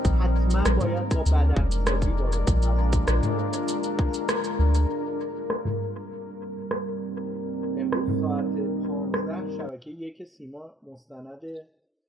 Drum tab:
SH |x--xxx-xx--xxx-x|xx-xxx-xxx-xxx-x|----------------|----------------|
SD |----r-------r---|----r-------r---|----r-------r---|----r-------r---|
T2 |-----o----------|-----o----------|-----o----------|-----o----------|
BD |o------o--o--o--|o--o------o-----|----------------|----------------|